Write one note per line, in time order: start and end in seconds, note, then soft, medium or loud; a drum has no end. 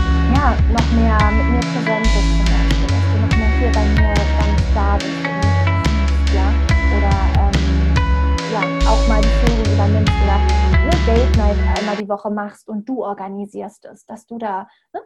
0.00 1.59 C#2 medium
0.00 10.10 E3 medium
0.00 10.10 C#4 medium
0.00 0.52 F#4 medium
0.35 kick medium
0.35 ride medium
0.59 kick medium
0.78 snare loud
0.78 ride medium
1.20 1.79 E4 loud
1.20 kick medium
1.20 ride medium
1.62 ride medium
1.86 3.17 E4 medium
2.04 2.46 G#1 medium
2.04 open hi-hat medium
2.46 2.84 G#1 medium
2.46 ride medium
2.71 snare loud
2.89 3.26 F#2 loud
2.89 ride medium
3.31 4.97 C#2 medium
3.31 3.91 F#4 medium
3.31 kick loud
3.31 ride medium
3.74 ride medium
3.97 4.53 D#4 loud
3.97 kick loud
4.16 snare loud
4.16 ride medium
4.41 snare soft
4.58 kick medium
4.58 ride medium
5.00 ride medium
5.25 5.62 C#4 medium
5.43 5.80 F#2 medium
5.43 ride medium
5.67 6.04 E4 medium
5.85 6.66 C#2 medium
5.85 snare loud
5.85 ride medium
6.08 ride soft
6.27 ride medium
6.69 8.35 C#2 loud
6.69 7.29 E4 medium
6.69 kick loud
6.69 ride medium
7.11 kick loud
7.11 ride medium
7.35 kick loud
7.53 snare loud
7.53 ride medium
7.96 8.55 B4 medium
7.96 kick medium
7.96 ride medium
8.38 ride medium
8.62 9.93 C#5 medium
8.80 9.22 G#1 medium
8.80 open hi-hat medium
9.23 9.61 G#1 loud
9.23 ride medium
9.47 snare loud
9.65 10.03 F#2 loud
9.65 ride medium
10.07 11.72 C#2 medium
10.07 12.00 F#3 medium
10.07 12.00 F#4 medium
10.07 10.66 G#4 loud
10.07 kick loud
10.07 ride medium
10.49 ride medium
10.73 11.29 E4 medium
10.73 kick medium
10.92 snare loud
10.92 ride medium
11.16 snare soft
11.34 kick medium
11.34 ride medium
11.76 ride medium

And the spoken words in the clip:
ja noch mehr mit mir präsent bist, zum Beispiel, dass du noch mehr hier bei mir ganz da bist und mich siehst, ja. Oder ähm, ja, auch mal die Führung übernimmst oder eine Date Night einmal die Woche machst und du organisierst es, dass du da, ne,